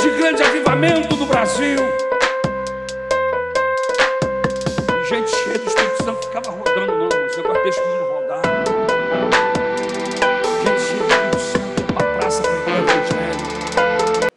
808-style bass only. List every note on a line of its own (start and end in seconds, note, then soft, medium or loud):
0.00 0.18 D2 loud
0.66 0.88 D3 loud
0.88 1.10 D2 loud
1.11 1.32 D2 loud
1.33 1.97 C2 loud
2.44 3.12 C2 loud
3.11 3.74 E2 loud
4.22 4.43 C2 loud
4.44 4.65 C2 loud
4.66 4.78 C2 loud
4.78 4.88 C2 loud
4.89 5.53 F1 loud
6.00 7.29 F1 loud
8.44 9.08 E1 loud
9.55 10.23 E1 loud
10.22 10.85 G1 loud
11.33 11.54 E1 loud
11.55 11.77 E1 loud
11.77 11.89 E1 loud
11.89 11.99 E1 loud
12.00 12.64 D2 loud
13.11 14.29 D2 loud